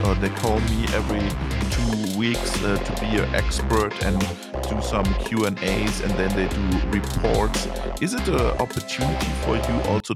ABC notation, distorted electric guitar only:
X:1
M:4/4
L:1/16
Q:1/4=144
K:Fm
V:1 name="Distorted electric guitar"
[=EGc] z4 [EGc] z4 z [EGc] z2 [EGc] z | [FAc] z4 [FAc]8- [FAc]3 | [FAc] z4 [FAc] z8 z2 | [FAc] z4 [FAc]8- [FAc]3 |
[FAc] z4 [FAc] z8 [FAc] z | [=EGc] z4 [EGc]8- [EGc]3 |]